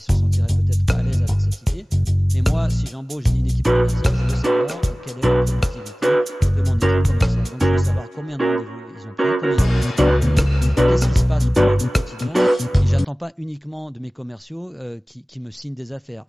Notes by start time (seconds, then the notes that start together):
0.09 F#1, kick, closed hi-hat, cabasa
0.32 closed hi-hat, cabasa
0.48 F#1, closed hi-hat, cabasa
0.72 cabasa
0.88 A#1, kick, cross-stick, closed hi-hat, cabasa
1.13 F#1, closed hi-hat, cabasa
1.27 G1, closed hi-hat, cabasa
1.52 closed hi-hat, cabasa
1.67 kick, closed hi-hat, cabasa
1.91 F#1, closed hi-hat, cabasa
2.06 F#1, closed hi-hat, cabasa
2.30 cabasa
2.46 A#1, kick, cross-stick, closed hi-hat, cabasa
2.69 closed hi-hat, cabasa
2.86 closed hi-hat, cabasa
3.10 closed hi-hat, cabasa
3.25 B1, kick, closed hi-hat, cabasa
3.49 closed hi-hat, cabasa
3.64 A#1 D4 F#4 B4, closed hi-hat, cabasa
3.89 closed hi-hat, cabasa
4.04 B1, kick, cross-stick, closed hi-hat, cabasa
4.29 closed hi-hat, cabasa
4.44 D4 F#4 B4, closed hi-hat, cabasa
4.68 cross-stick, closed hi-hat, cabasa
4.83 kick, closed hi-hat, cabasa
5.07 closed hi-hat, cabasa
5.22 B1 D4 F#4 B4, closed hi-hat, cabasa
5.47 closed hi-hat, cabasa
5.63 kick, cross-stick, closed hi-hat, cabasa
5.86 closed hi-hat, cabasa
6.02 D4 F#4 B4, closed hi-hat, cabasa
6.26 closed hi-hat, cabasa
6.42 F#1, kick, closed hi-hat, cabasa
6.65 closed hi-hat, cabasa
6.81 F#1 C#4 F#4 A#4, closed hi-hat, cabasa
7.05 kick, closed hi-hat, cabasa
7.20 A#1, kick, cross-stick, closed hi-hat, cabasa
7.45 closed hi-hat, cabasa
7.60 F#1 C#4 F#4 A#4, closed hi-hat, cabasa
7.84 cabasa
8.40 C#4 F#4 A#4
9.19 C#4 F#4 A#4
9.43 C#4 F#4 A#4
9.58 B1, kick, crash, cabasa
9.82 B2, closed hi-hat, cabasa
9.97 C#2 F#3 B3 D4 F#4 B4, closed hi-hat, cabasa
10.22 D2 B2, closed hi-hat, cabasa
10.37 C#2, kick, cross-stick, closed hi-hat, cabasa
10.61 B2, closed hi-hat, cabasa
10.77 B1 F#3 B3 D4 F#4 B4, closed hi-hat, cabasa
11.01 B2, cross-stick, cabasa
11.16 B1, kick, closed hi-hat, cabasa
11.40 B2, closed hi-hat, cabasa
11.55 G1 F#3 B3 D4 F#4 B4, closed hi-hat, cabasa
11.79 B2, closed hi-hat, cabasa
11.95 kick, cross-stick, closed hi-hat, cabasa
12.19 B2, closed hi-hat, cabasa
12.35 F#3 B3 D4 F#4 B4, open hi-hat, cabasa
12.59 B2, closed hi-hat, cabasa
12.74 F#1, kick, closed hi-hat
12.99 F#2 C#3, closed hi-hat